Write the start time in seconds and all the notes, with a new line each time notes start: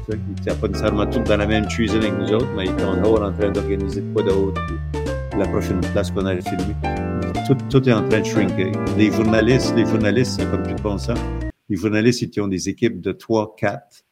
0.11 F#2, kick, ride
0.37 ride
0.49 D2, kick, snare, hi-hat pedal, ride
0.73 A3 C4 D#4 F#4 G#4, ride
0.87 C2, kick, ride
1.13 C5, ride
1.26 D2 D#5, kick, snare, hi-hat pedal, ride
1.41 F#5
1.51 F5, ride
1.63 E2 E5, kick, ride
1.88 C4 D4 E4 G4 A#4 D5, ride
2.01 A2 C5, kick, snare, hi-hat pedal, ride
2.27 B4, ride
2.40 G2 A#4, kick, ride
2.53 E2
2.65 C2 D4, snare, ride
2.76 F2 A#3 C4 D4 E4 A#4, kick, snare, hi-hat pedal, ride
2.91 snare
3.04 snare, ride
3.15 E2, kick, ride
3.40 G3 B3 D4 E4 G4, ride
3.54 D2 G4, kick, snare, hi-hat pedal, ride
3.80 ride
3.92 A2, kick, ride
4.18 A#4, ride
4.30 E2, kick, snare, hi-hat pedal, ride
4.55 D5, ride
4.68 D2, kick, ride
4.94 A4, snare, ride
5.06 C2 C5, kick, snare, hi-hat pedal, ride
5.31 C2 C4 D4 E4 F4 A4, ride
5.44 E2, kick, ride
5.69 ride
5.82 F2 D5, kick, snare, hi-hat pedal, ride
6.08 ride
6.20 G2, kick, ride
6.46 G2 F5, snare, ride
6.58 D2, kick, snare, hi-hat pedal, ride
6.82 G3 B3 D4 F4 A4 G5, ride
6.96 F2, kick, ride
7.22 D5, ride
7.34 A2 F5, kick, snare, hi-hat pedal, ride
7.59 ride
7.72 C3, kick, ride
7.98 G3 G4, ride
8.10 A#2 A3 A4, kick, snare, hi-hat pedal, ride
8.34 G3 A#3 C4 C#4 E4 A4 C5, snare, ride
8.48 A2 C#4 C#5, kick, ride
8.72 G3 A#3 C#4 E4 G4, ride
8.86 G2, kick, snare, hi-hat pedal, ride
9.12 E4 E5, ride
9.24 F2 F4 F5, kick, ride
9.37 D2
9.49 C2 F3 C4 D4 E4 A4 E5, ride
9.62 A2 D4 D5, kick, snare, hi-hat pedal, ride
9.88 B3 B4, ride
10.01 G2, kick, ride
10.27 ride
10.38 F2 G3 B3 D4 F4 A4, kick, snare, hi-hat pedal, ride
10.65 ride
10.77 C2, kick, ride
11.03 ride
11.15 A#1 E3 A#3 D4, kick, snare, hi-hat pedal, ride
11.41 D#4, ride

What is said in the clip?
Ils n'étaient pas nécessairement toutes dans la même cuisine avec nous autres, mais ils étaient en train d'organiser de quoi d'autre, puis la prochaine place qu'on allait filmer. Tout, tout, est en train de shrinker. Les journalistes, les journalistes, ça comme plus de bon sens. Les journalistes, ils ont des équipes de trois, quatre.